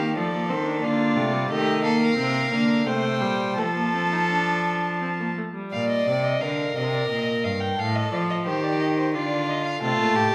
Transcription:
Already playing: D#3 G4 F5
0.00 A#3
0.16 F3 A3 A4 D5
0.33 A#3
0.49 D#3 C4 C5
0.65 D4
0.81 D3 A#3 F4 D5
1.16 C3 A3
1.32 G3
1.50 D#3 A3 G4 D#5
1.84 A#3 A4 F5
2.02 A#4
2.17 C3 C4
2.51 D3 A#3
2.86 C3 A3 C5 G5
3.21 A#2 G3
3.57 F3 A3 A4 A5
3.76 A#3
3.94 C4
4.12 D#4
4.29 D4
5.02 C4
5.20 A#3
5.37 A3
5.55 G3
5.72 A#2 D5 F5
5.90 D#5
6.07 C3 D5
6.24 D#5
6.41 D3 A#4 F5
6.76 C3 D#5
6.94 D5
7.09 A#2 D#5
7.44 G2 F5
7.60 G5
7.79 A2 A4 F5
7.96 D#5
8.12 F3 D5
8.30 D#5
8.46 D#3 G4 C5
8.63 D5
8.80 D#5
8.98 C5
9.14 D3 F4 D5
9.49 D#5
9.64 F5
9.81 C3 A3 F4 A5
9.99 A#2
10.15 A2 G4

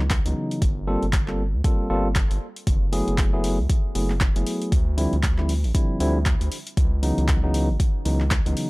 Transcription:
Already playing: C#2
0.10 kick, clap, closed hi-hat
0.26 C#2 C#3 E3 F#3 B3 D#4, closed hi-hat
0.51 closed hi-hat
0.62 G1, kick, closed hi-hat
0.87 G3 A#3 C4 F4 A4
1.03 G1, closed hi-hat
1.13 kick, clap, closed hi-hat
1.28 G3 A#3 C4 F4 A4, clap
1.54 D2
1.64 G3 A#3 C4 F4 A4, kick, closed hi-hat
1.90 G1 G3 A#3 C4 F4 A4
2.15 kick, clap, closed hi-hat
2.31 G1, closed hi-hat
2.56 closed hi-hat
2.67 F#1, kick, closed hi-hat
2.93 F#3 A3 B3 E4 G#4, open hi-hat
3.08 F#1, closed hi-hat
3.18 kick, clap, closed hi-hat
3.33 F#3 A3 B3 E4 G#4
3.44 open hi-hat
3.59 C#2
3.70 kick, closed hi-hat
3.95 F#1 F#3 A3 B3 E4 G#4, open hi-hat
4.10 clap
4.21 kick, clap, closed hi-hat
4.36 F#1 F#3 A3 B3 E4 G#4, closed hi-hat
4.47 open hi-hat
4.62 closed hi-hat
4.72 D2, kick, closed hi-hat
4.98 D3 F3 G3 C4 E4, open hi-hat
5.13 D2, closed hi-hat
5.23 kick, clap, closed hi-hat
5.38 D3 F3 G3 C4 E4, clap
5.49 open hi-hat
5.64 A1, open hi-hat
5.75 D3 F3 G3 C4 E4, kick, closed hi-hat
6.00 D2 D3 F3 G3 C4 E4, open hi-hat
6.26 kick, clap, closed hi-hat
6.41 D2, closed hi-hat
6.52 open hi-hat
6.67 closed hi-hat
6.77 C#2, kick, closed hi-hat
7.03 C#3 E3 F#3 B3 D#4, open hi-hat
7.18 C#2, closed hi-hat
7.28 kick, clap, closed hi-hat
7.44 C#3 E3 F#3 B3 D#4
7.54 open hi-hat
7.69 G#1
7.80 kick, closed hi-hat
8.05 C#2 C#3 E3 F#3 B3 D#4, open hi-hat
8.20 clap
8.31 kick, clap, closed hi-hat
8.46 C#2 C#3 E3 F#3 B3 D#4, closed hi-hat
8.57 open hi-hat

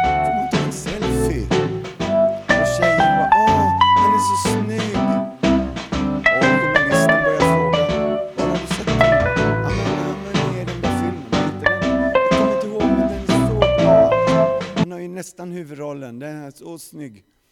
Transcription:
Already playing: F#5
0.03 D2 D3 A3 C4 F#4 A4, brush sweep, kick, snare
0.52 C2 D3 A3 C4 F#4 A4, kick, snare, hi-hat pedal
0.86 snare
1.02 B1 D3 A3 C4 F#4 A4, brush sweep, kick, snare
1.50 A1 D3 A3 C4 F#4 A4, kick, snare, hi-hat pedal
1.84 muted upright bass stroke, snare
1.99 G1 G3 B3 E4 G4, brush sweep, kick, snare
2.49 B1 G3 B3 E4 G4 D5, kick, snare, hi-hat pedal
2.82 E5, snare
2.97 D2 D3 G3 C4 D4 G4 G5, brush sweep, kick, snare
3.32 A5
3.47 F#2 D3 G3 C4 D4 G4, kick, snare, hi-hat pedal
3.81 B5
3.96 G2 G3 B3 D4 A4, brush sweep, kick, snare
4.44 A2 G3 B3 D4 A4, kick, snare, hi-hat pedal
4.78 snare
4.94 C3 G3 B3 E4 G4, brush sweep, kick, snare
5.43 C2 C3 G3 B3 E4 G4, kick, snare, hi-hat pedal
5.76 snare
5.92 D2 D3 G3 C4 D4 G4, brush sweep, kick, snare
6.26 E5
6.41 B1 D3 G3 C4 D4 G4 C5, kick, snare, hi-hat pedal
6.74 D5, snare
6.90 C#2 C#3 E3 A3 C#4 G4 C#5, brush sweep, kick, snare
7.09 D5
7.26 C#5
7.39 E2 C#3 E3 A3 C#4 G4 B4, kick, snare, hi-hat pedal
7.73 D5, snare
7.89 D2 D3 F#3 A3 D4 F#4, brush sweep, kick, snare
8.38 C2 D3 F#3 A3 D4 F#4, hi-hat pedal
8.54 snare
8.71 snare
8.87 B1 D3 F#3 A3 D4 F#4, snare
9.01 E5, snare
9.12 D5
9.20 floor tom
9.26 B4
9.36 A1 D3 F#3 A3 D4 F#4, snare, hi-hat pedal
9.69 kick, crash
9.85 D2 D3 F#3 B3 D4 G4, brush sweep, kick, snare
10.34 B1 D3 F#3 B3 D4 G4, kick, snare, hi-hat pedal
10.67 snare
10.83 F#2 D3 F#3 B3 D4 G4, brush sweep, kick, snare
11.16 muted upright bass stroke
11.32 G2 D3 F#3 B3 D4 G4, kick, snare, hi-hat pedal
11.66 D5
11.81 C2 C3 G3 B3 E4 G4, brush sweep, kick, snare
12.14 C5, muted upright bass stroke
12.30 D2 C3 G3 B3 E4 G4, kick, snare, hi-hat pedal
12.80 C2 C3 G3 B3 E4 G4, brush sweep, kick, snare
13.13 kick
13.29 B1 C3 G3 B3 E4 G4, kick, snare, hi-hat pedal
13.62 D5, snare
13.78 A1 E3 A3 C4 E4 A4, brush sweep, kick, snare
14.12 C5
14.27 G1 E3 A3 C4 E4 A4, kick, snare, hi-hat pedal
14.60 snare
14.76 A1 E3 A3 C4 E4 A4, brush sweep, kick, snare

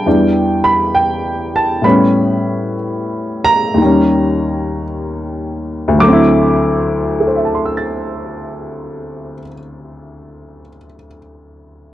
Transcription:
Already playing: G5
0.06 E2 E3 G3 D4
0.64 B5
0.95 G5
1.56 A5
1.82 A2 G3 B3 B5
1.87 C#4
3.44 A#5
3.74 D#2 D#3
3.82 G3 C#4
5.88 D2
5.93 D3
5.98 F#3 D6
6.03 A3
6.08 C4
6.13 E4
7.20 A4
7.28 C5
7.36 E5
7.45 A5
7.55 C6
7.66 E6
7.77 A6

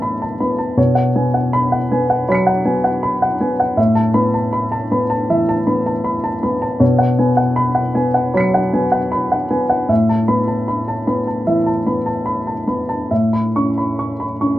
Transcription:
Already playing: E3 B3 E5 A5 B5
0.02 B5
0.22 A5
0.40 B3 B5
0.58 A5
0.77 B2 C#5
0.95 F#5
1.16 B3 G#5
1.34 F#5
1.53 B5
1.72 F#5
1.92 B3 G#5
2.10 F#5
2.29 F#3 C#5 B5 B6
2.35 C#7
2.47 F#5
2.65 B3 G#5
2.84 F#5
3.03 B5
3.22 F#5
3.41 B3 G#5
3.60 F#5
3.77 A2 E5
3.95 A5
4.14 B3 B5
4.34 A5
4.53 B5
4.72 A5
4.91 B3 B5
5.10 A5
5.30 E3 E5
5.49 A5
5.67 B3 B5
5.86 A5
6.04 B5
6.24 A5
6.43 B3 B5
6.62 A5
6.80 B2 C#5
6.99 F#5
7.19 B3 G#5
7.37 F#5
7.56 B5
7.75 F#5
7.95 B3 G#5
8.14 F#5
8.34 F#3 C#5 B5 B6
8.40 C#7
8.54 F#5
8.73 B3 G#5
8.92 F#5
9.12 B5
9.32 F#5
9.51 B3 G#5
9.70 F#5
9.89 A2 E5
10.09 A5
10.28 B3 B5
10.48 A5
10.68 B5
10.88 A5
11.07 B3 B5
11.27 A5
11.47 E3 E5
11.66 A5
11.87 B3 B5
12.06 A5
12.26 B5
12.47 A5
12.67 B3 B5
12.89 A5
13.11 A2 E5
13.33 B5
13.56 C#4 C#6
13.78 B5
13.99 C#6
14.20 B5
14.41 C#4 C#6

